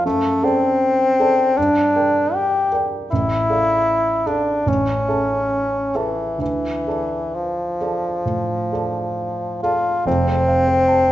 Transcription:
0.05 grand piano F#2, bassoon A3
0.43 bassoon C4, grand piano A4 D5 A5
1.20 grand piano A4 D5 A5
1.57 grand piano G2, bassoon D4
1.96 grand piano A#4 D5 G5
2.34 bassoon G4
2.72 grand piano A#4 D5 G5
3.11 grand piano A1, bassoon E4
3.50 grand piano A4 D5 F5
4.26 bassoon D4, grand piano A4 D5 F5
4.66 grand piano A1, bassoon C#4
5.08 grand piano A4 E5 A5
5.95 bassoon E3, grand piano A4 E5 A5
6.38 grand piano D2, bassoon E3
6.87 grand piano A4 D5 A5
7.35 bassoon F3
7.81 grand piano A4 D5 A5
8.25 grand piano A2
8.72 grand piano A4 D5 A5
9.63 bassoon F4, grand piano A4 D5 A5
10.06 grand piano F1 F2, bassoon C4
10.27 grand piano C5
10.48 grand piano F5
10.67 grand piano C5
10.88 grand piano A5
11.07 grand piano C5

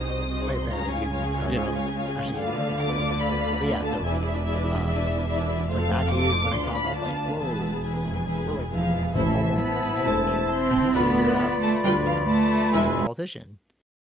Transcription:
Already playing: double bass section C2, cello section C3, violin section D#6
0.08 viola section C4 F#4, violin section C5 D#5
0.19 viola section D#4 G#4, violin section G#4 C5
0.29 viola section C4 F#4, violin section C5 D#5
0.40 viola section D#4 G#4, violin section G#4 C5
0.50 viola section C4 F#4, violin section C5 D#5 C6
0.61 viola section D#4 G#4, violin section G#4 C5
0.71 double bass section C#2, cello section C#3, viola section G#3 F4, violin section C#5 F5 A#5
0.82 viola section C#4 G#4, violin section G#4 G#5
0.92 viola section G#3 F4, violin section C#5 F5 G#5
1.02 viola section C#4 G#4, violin section G#4 G#5
1.13 viola section G#3 F4, violin section C#5 F5
1.24 viola section C#4 G#4, violin section G#4 G#5
1.34 viola section G#3 F4, violin section C#5 F5
1.45 viola section C#4 G#4, violin section G#4 G#5
1.55 viola section G#3 F4, violin section C#5 F5
1.65 viola section C#4 G#4, violin section G#4 G#5
1.76 viola section G#3 F4, violin section C#5 F5
1.87 viola section C#4 G#4, violin section G#4 G#5
1.97 viola section G#3 F4, violin section C#5 F5
2.07 viola section C#4 G#4, violin section G#4 G#5
2.17 viola section G#3 F4, violin section C#5 F5
2.27 viola section C#4 G#4, violin section G#4 G#5
2.37 double bass section D2, cello section D3, viola section A3 A4, violin section D5 F5
2.48 viola section B3 F4, violin section B4 D5
2.58 viola section A3 A4, violin section D5 F5
2.68 viola section B3 F4, violin section B4 D5
2.79 viola section A3 A4, violin section D5 F5 D6
2.90 viola section B3 F4, violin section B4 D5
2.99 viola section A3 A4, violin section D5 F5
3.10 viola section B3 F4, violin section B4 D5
3.20 viola section A3 A4, violin section D5 F5 B5
3.30 viola section B3 F4, violin section B4 D5
3.41 viola section A3 A4, violin section D5 F5
3.52 viola section B3 F4, violin section B4 D5
3.63 viola section A3 A4, violin section D5 F5
3.73 viola section B3 F4, violin section B4 D5
3.83 viola section A3 A4, violin section D5 F5 A5
3.93 viola section B3 F4, violin section B4 D5
4.04 double bass section E1, cello section E2, viola section E4 G#4, violin section D5 E5 G#5
4.14 viola section D4 E4, violin section B4 D5
4.24 viola section E4 G#4, violin section D5 E5
4.35 viola section D4 E4, violin section B4 D5
4.45 viola section E4 G#4, violin section D5 E5
4.55 viola section D4 E4, violin section B4 D5
4.65 viola section E4 G#4, violin section D5 E5
4.76 viola section D4 E4, violin section B4 D5
4.86 viola section E4 G#4, violin section D5 E5
4.96 viola section D4 E4, violin section B4 D5
5.06 viola section E4 G#4, violin section D5 E5
5.17 viola section D4 E4, violin section B4 D5
5.28 viola section E4 G#4, violin section D5 E5
5.38 viola section D4 E4, violin section B4 D5
5.48 viola section E4 G#4, violin section D5 E5
5.58 viola section D4 E4, violin section B4 D5
5.68 double bass section F1, cello section F2, viola section A3 F4, violin section C5 F5
5.79 viola section C4 A4, violin section A4 F5
5.90 viola section A3 F4, violin section C5
6.00 viola section C4 A4, violin section A4 F5
6.11 viola section A3 F4, violin section C5 D6
6.21 viola section C4 A4, violin section A4 F5
6.31 viola section A3 F4, violin section C5
6.42 viola section C4 A4, violin section A4 F5
6.52 cello section D2, double bass section D2, viola section D4 F4, violin section D5 C6
6.63 viola section B3 D4, violin section B4 F5
6.73 viola section D4 F4, violin section D5 B5
6.84 viola section B3 D4, violin section B4 F5
6.95 viola section D4 F4, violin section D5 A5
7.06 viola section B3 D4, violin section B4 F5
7.17 viola section D4 F4, violin section D5
7.27 viola section B3 D4, violin section B4 F5
7.39 double bass section E1, cello section E2, viola section G#3 E4, violin section G#4 B4 A5
7.50 viola section B3 G#4, violin section G#4 B4
7.61 viola section G#3 E4, violin section G#4 B4
7.73 viola section B3 G#4, violin section G#4 B4
7.83 cello section E2, viola section G#3 E4, violin section G#4 B4 G#5
7.94 viola section B3 G#4, violin section G#4 B4
8.05 cello section F2, viola section G#3 E4, violin section G#4 B4
8.16 viola section B3 G#4, violin section G#4 B4
8.26 cello section E2, viola section G#3 E4, violin section G#4 B4
8.38 viola section B3 G#4, violin section G#4 B4
8.49 cello section D2, viola section G#3 E4, violin section G#4 B4
8.59 viola section B3 G#4, violin section G#4 B4
8.70 cello section E2 F3, viola section G#3 E4, violin section G#4 B4 F5
8.80 viola section B3 G#4, violin section G#4 B4
8.91 cello section F2, viola section G#3 E4, violin section G#4 B4
9.03 viola section B3 G#4, violin section G#4 B4
9.14 double bass section A1, tuba A1, timpani A2, cello section E3, french horn section E4 C5, viola section E4 A4, clarinet E4, violin section C5 E5, oboe E5, flute section A5
9.60 cello section B3, violin section B5
10.05 double bass section E1, tuba E1, cello section A3, viola section E4 A4, violin section C5 A5
10.49 cello section C4, violin section C6
10.94 double bass section D2, tuba D2, cello section B3, viola section F4 B4, french horn section F4 B4, clarinet F4, violin section B4 B5, oboe D5, flute section B5
11.61 cello section A3, violin section A5
11.83 tuba D2, double bass section D2, cello section G3, viola section F4 B4, violin section B4 G5
12.06 cello section F3, violin section F5
12.28 cello section A3, violin section A5
12.73 tuba E1, double bass section E2, cello section G#3, viola section E4 B4, french horn section E4, oboe E5, violin section E5 G#5

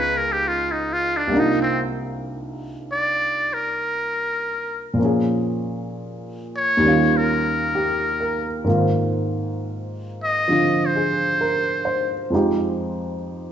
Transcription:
Already playing: grand piano C#2 C#3 B3 D#4 F4
0.00 muted trumpet B4
0.17 muted trumpet A#4
0.32 muted trumpet G4
0.48 muted trumpet F4
0.72 muted trumpet D#4
0.93 muted trumpet F4
1.17 muted trumpet D4
1.28 grand piano C2 C3
1.32 grand piano A#3 D4
1.36 grand piano D#4 F4, muted trumpet D#4
1.62 muted trumpet C4
2.92 muted trumpet D5
3.54 muted trumpet A#4
4.94 grand piano A#2 F3
4.99 grand piano A#3 C#4
5.05 grand piano G#4
6.56 muted trumpet C#5
6.77 grand piano D#2 D#3
6.83 grand piano G3 C#4
6.88 grand piano F4
7.17 muted trumpet A#4
7.75 grand piano G4
8.20 grand piano A#4
8.64 grand piano G#2 D#3 A#3 C4
8.69 grand piano F4
10.24 muted trumpet D#5
10.48 grand piano D3 F3 C4 F4
10.86 muted trumpet C5
10.96 grand piano G#4
11.41 grand piano A#4
11.85 grand piano C5
12.30 grand piano F2 F3 G#3 D#4
12.35 grand piano G4

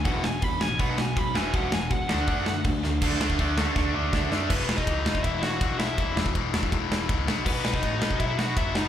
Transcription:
0.05 picked electric bass E1, distorted electric guitar E2 B2 E3, lead electric guitar F#5, kick, crash
0.24 distorted electric guitar E2 B2, lead electric guitar G#5, snare
0.42 picked electric bass E1, distorted electric guitar E2 B2, lead electric guitar B5, kick, crash
0.60 picked electric bass A1, distorted electric guitar E2 B2, lead electric guitar G#5, snare
0.79 picked electric bass B1, distorted electric guitar B2 F#3 B3, lead electric guitar F#5, kick, crash
0.97 distorted electric guitar B2 F#3, lead electric guitar G#5, snare
1.16 picked electric bass B1, distorted electric guitar B2 F#3, lead electric guitar B5, kick, crash
1.34 picked electric bass E1, distorted electric guitar E2 B2 E3, lead electric guitar G#5, snare
1.53 picked electric bass E1, distorted electric guitar E2 B2 E3, lead electric guitar F#5, kick, crash
1.72 picked electric bass E1, distorted electric guitar E2 B2, lead electric guitar G#5, snare
1.90 picked electric bass E1, distorted electric guitar E2 B2, lead electric guitar F#5, kick, crash
2.09 picked electric bass D2, distorted electric guitar D3 A3 D4, snare
2.27 picked electric bass F#2, distorted electric guitar D3 A3 D4, kick, crash
2.46 distorted electric guitar D3 A3, snare
2.64 picked electric bass D2, distorted electric guitar D3 A3, kick, crash
2.84 picked electric bass D2, distorted electric guitar D3 A3, snare
3.02 picked electric bass D2, distorted electric guitar D3 A3 D4, kick, crash
3.20 picked electric bass D2, distorted electric guitar D3 A3 D4, snare
3.30 kick
3.39 picked electric bass D2, distorted electric guitar D3 A3 D4, kick, crash
3.58 distorted electric guitar D3 A3 D4, snare
3.76 picked electric bass D2, distorted electric guitar D3 A3 D4, kick, snare
3.94 picked electric bass D2, distorted electric guitar D3 A3 D4
4.13 picked electric bass D2, distorted electric guitar D3 A3 D4, kick, snare
4.32 picked electric bass F#2, distorted electric guitar D3 A3 D4, snare
4.50 picked electric bass E1, distorted electric guitar E2 B2 E3, lead electric guitar B3 B4, kick, crash
4.68 picked electric bass E1, snare
4.76 lead electric guitar D#4 D#5, kick
4.87 picked electric bass C#2, distorted electric guitar E2 B2 E3, kick, ride
5.06 picked electric bass E1, distorted electric guitar E2 B2 E3, snare
5.15 kick
5.23 picked electric bass E1, distorted electric guitar E2 B2 E3, lead electric guitar E4 E5, kick, ride
5.43 lead electric guitar F#4 F#5, snare
5.61 picked electric bass B1, distorted electric guitar E2 B2 E3, kick, ride
5.79 distorted electric guitar E2 B2 E3, lead electric guitar E4 E5, snare
5.98 picked electric bass E1, distorted electric guitar E2 B2 E3, kick, ride
6.17 picked electric bass E1, snare
6.26 kick
6.34 picked electric bass E1, distorted electric guitar E2 B2 E3, kick, ride
6.53 picked electric bass E1, distorted electric guitar E2 B2 E3, snare
6.63 kick
6.72 picked electric bass E1, distorted electric guitar E2 B2 E3, kick, ride
6.92 picked electric bass E1, snare
7.08 picked electric bass C#2, distorted electric guitar E2 B2 E3, kick, ride
7.26 picked electric bass B1, distorted electric guitar B2 F#3 B3, snare
7.45 picked electric bass B1, distorted electric guitar B2 F#3 B3, lead electric guitar B3 B4, kick, crash
7.64 picked electric bass B1, snare
7.74 lead electric guitar D#4 D#5, kick
7.82 picked electric bass A2, distorted electric guitar B2 F#3 B3, kick, ride
8.00 picked electric bass B1, distorted electric guitar B2 F#3 B3, snare
8.11 kick
8.19 picked electric bass B1, distorted electric guitar B2 F#3 B3, lead electric guitar E4 E5, kick, ride
8.39 lead electric guitar F#4 F#5, snare
8.56 picked electric bass F#1, distorted electric guitar B2 F#3 B3, lead electric guitar E4 E5, kick, ride
8.75 distorted electric guitar B2 F#3 B3, lead electric guitar D#4 D#5, snare

